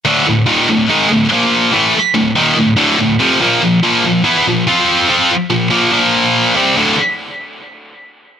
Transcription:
\new Staff \with { instrumentName = "Distorted electric guitar" } { \clef bass \time 4/4 \key d \minor \tempo 4 = 143 <d, a, d>8 <d, a,>8 <ees, bes, ees>8 <d, a,>8 <gis, ees gis>8 <d, a,>8 <bes, f bes>4 | <a, e a>8 r8 <d, a,>8 <ees, bes, ees>8 <d, a,>8 <d, a, d>8 <d, a,>8 <f, c f>8 | <bes, f bes>8 <bes, f>8 <bes, f bes>8 <bes, f>8 <e b e'>8 <bes, f>8 <f c' f'>4 | <f c' f'>8 r8 <bes, f>8 <bes, f bes>8 <bes, f bes>4. <c g c'>8 |
<d, a, d>8 r2. r8 | }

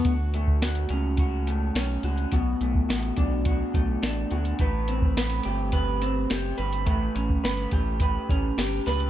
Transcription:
<<
  \new Staff \with { instrumentName = "Clean electric guitar" } { \time 4/4 \key d \major \tempo 4 = 106 fis'8 a8 fis'8 cis'8 fis'8 a8 cis'8 fis'8 | <b, fis'>8 a8 fis'8 d'8 fis'8 a8 d'8 fis'8 | <a b'>8 c'8 b'8 g'8 b'8 c'8 g'8 b'8 | <a b'>8 cis'8 b'8 g'8 b'8 cis'8 g'8 b'8 | }
  \new Staff \with { instrumentName = "Analog synth bass" } { \clef bass \time 4/4 \key d \major d,4. cis,4. b,,8 cis,8 | b,,8 b,,8 a,,8 b,,4 b,,8 a,,8 d,8 | a,,4. g,,4. fis,,8 g,,8 | a,,8 a,,8 g,,8 a,,4 a,,8 g,,8 cis,8 | }
  \new DrumStaff \with { instrumentName = "Drums" } \drummode { \time 4/4 <hh bd>8 hh16 bd16 <hh sn>16 hh16 hh8 <hh bd>8 hh8 <hh sn>8 hh16 hh16 | <hh bd>8 hh16 bd16 <hh sn>16 hh16 <hh bd>8 <hh bd>8 <hh bd>8 <hh sn>8 hh16 hh16 | <hh bd>8 hh16 bd16 <hh sn>16 hh16 hh8 <hh bd>8 hh8 <hh sn>8 hh16 hh16 | <hh bd>8 hh16 bd16 <hh sn>16 hh16 <hh bd>8 <hh bd>8 <hh bd>8 <hh sn>8 <hho sn>16 hh16 | }
>>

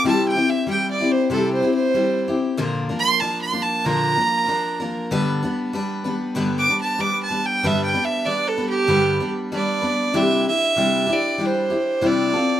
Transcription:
<<
  \new Staff \with { instrumentName = "Fiddle" } { \time 4/4 \key g \mixolydian \tempo 4 = 95 \tuplet 3/2 { a''8 g''8 e''8 g''8 d''8 c''8 a'8 c''8 c''8~ } c''8 r8 | \tuplet 3/2 { r4 c'''8 a''8 c'''8 a''8 } bes''2 | r2 \tuplet 3/2 { r8 d'''8 a''8 d'''8 a''8 g''8 } | \tuplet 3/2 { e''8 g''8 e''8 d''8 a'8 g'8~ } g'8 r8 d''4 |
\key c \major e''8 e''4 d''8 c''4 d''4 | }
  \new Staff \with { instrumentName = "Steel-string acoustic guitar" } { \time 4/4 \key g \mixolydian <c g c' e' g'>8 <c' e' g'>8 <g c' e' g'>8 <c' e' g'>8 <c g c' e' g'>8 <c' e' g'>8 <g c' e' g'>8 <c' e' g'>8 | <bes, d f bes d' bes'>8 <f bes d' bes'>8 <f bes d' bes'>8 <f bes d' bes'>8 <bes, d f bes d' bes'>8 <f bes d' bes'>8 <f bes d' bes'>8 <f bes d' bes'>8 | <g, d g b d' b'>8 <g b d' b'>8 <g b d' b'>8 <g b d' b'>8 <g, d g b d' b'>8 <g b d' b'>8 <g b d' b'>8 <g b d' b'>8 | <g, d g b d' b'>8 <g b d' b'>8 <g b d' b'>8 <g b d' b'>8 <g, d g b d' b'>8 <g b d' b'>8 <g b d' b'>8 <g b d' b'>8 |
\key c \major <c g d' e' g'>8 <d' e' g'>8 <c g d' e' g'>8 <d' e' g'>8 <g d' e' g'>8 <d' e' g'>8 <c g d' e' g'>8 <c' f' a'>8 | }
>>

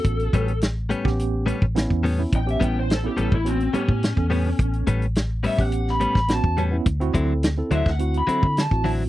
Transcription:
<<
  \new Staff \with { instrumentName = "Lead electric guitar" } { \time 4/4 \key a \mixolydian \tempo 4 = 106 a'4 r2. | g''16 e''16 g''16 c''16 a'16 g'16 a'16 e'16 c'8 cis'4.~ | cis'8 r4 e''16 fis''8 b''8. a''8 r8 | r4. e''16 fis''8 b''8. a''8 r8 | }
  \new Staff \with { instrumentName = "Tine electric piano" } { \time 4/4 \key a \mixolydian <b cis' fis'>8. r4 <b cis' g'>4 r16 <b cis' e'>8 r16 <b cis' e'>16~ | <b cis' e'>16 <b cis' g'>16 <b cis' e'>8 r16 <b cis' e'>8 r16 <b cis' fis'>8 <b cis' g'>8 r16 <b cis' a'>8.~ | <b cis' a'>8. r4 <b cis' g'>4 r16 <b cis' fis'>8 r16 <b cis' e'>16 | r16 <c' e' fis'>16 <c' e' a'>8 r16 <c' e' a'>8 r16 <c' e' fis'>8 <c' e' a'>8 r16 <c' e' fis'>8. | }
  \new Staff \with { instrumentName = "Clean electric guitar" } { \time 4/4 \key a \mixolydian r8 <a, g b cis'>8 r8 <a, g b cis'>8 r8 <a, g b cis'>8 r8 <a, g b cis'>8 | r8 <a, g b cis'>8 r8 <a, g b cis'>8 r8 <a, g b cis'>8 r8 <a, g b cis'>8 | r8 <a, g b cis'>8 r8 <a, g b cis'>8 r8 <a, g b cis'>8 r8 <a, g b cis'>8 | r8 <d fis c' e'>8 r8 <d fis c' e'>8 r8 <d fis c' e'>8 r8 <d fis c' e'>8 | }
  \new Staff \with { instrumentName = "Fingered electric bass" } { \clef bass \time 4/4 \key a \mixolydian a,,8 a,,4~ a,,16 a,,4 a,,8 e,8. | a,,8 a,,4 a,,16 a,,8. r16 a,8 e,8. | a,,8 a,,4~ a,,16 a,,4 a,,8 e,8. | d,8 d,4 d,16 d,8. r16 d8 a,,8. | }
  \new DrumStaff \with { instrumentName = "Drums" } \drummode { \time 4/4 <hh bd>16 hh16 <hh bd>16 hh16 <hh sn>8 hh16 <bd sn>16 hh8 hh16 bd16 <hh sn>16 bd16 hho8 | <hh bd>16 hh16 <hh bd>8 <hh sn>8 hh16 bd16 hh16 hh16 hh16 bd16 <hh sn>16 bd16 hho8 | <hh bd>16 hh16 <hh bd>16 hh16 <hh sn>8 hho16 bd16 hh16 sn16 hh16 <bd sn>16 <hh sn>16 bd16 hh8 | <hh bd>16 hh16 <hh bd>8 <hh sn>8 hh16 <bd sn>16 hh16 hh16 hh16 bd16 <hh sn>16 bd16 hho8 | }
>>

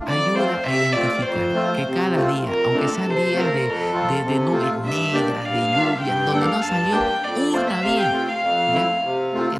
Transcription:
<<
  \new Staff \with { instrumentName = "Violin" } { \time 2/4 \key f \major \tempo 4 = 100 d''8 c''8 e''8 d''8 | c''4. r8 | bes'8 a'8 c''8 bes'8 | a'4. r8 |
e''8 d''8 f''8 e''8 | g''8 f''8 a''8 g''8 | d''8 c''16 e''16 f''16 g''8 f''16~ | f''4. r8 | }
  \new Staff \with { instrumentName = "Accordion" } { \time 2/4 \key f \major r8 <a c' f'>16 r8. <a c' f'>16 r16 | r8 <a c' f'>16 r8. <a c' f'>16 r16 | r8 <a c' d'>16 r8. <a c' f'>16 r16 | r8 <a c' f'>16 r8. <a c' f'>16 r16 |
r8 <bes d' g'>16 r8. <bes d' f'>16 r16 | r8 <bes d' a'>16 r8. <bes d' g'>16 r16 | r8 <a c' f'>16 r8. <a c' f'>16 r16 | r8 <a c' e'>16 r8. <a c' f'>16 r16 | }
  \new Staff \with { instrumentName = "Accordion" } { \clef bass \time 2/4 \key f \major f,4 c4 | f,4 c4 | f,4 c4 | f,4 c4 |
g,4 g,4 | g,4 g,4 | f,4 c4 | f,4 c4 | }
>>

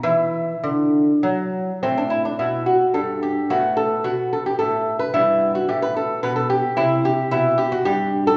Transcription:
<<
  \new Staff \with { instrumentName = "Lute" } { \time 3/4 \key g \major \tempo 4 = 109 r2. | c'16 d'16 e'16 d'16 e'8 fis'8 a'8 g'8 | fis'8 a'8 fis'8 a'16 g'16 a'8. b'16 | e'8. fis'16 g'16 b'16 a'8 b'16 a'16 g'8 |
e'8 g'8 e'8 g'16 fis'16 g'8. a'16 | }
  \new Staff \with { instrumentName = "Lute" } { \clef bass \time 3/4 \key g \major << { e'2. | r2. | b2. | b2. |
c'2. | } \\ { e4 d4 fis4 | a,4 b,4 g,4 | a,4 b,4 a,4 | g,4 a,4 b,4 |
c4 b,4 g,4 | } >> }
>>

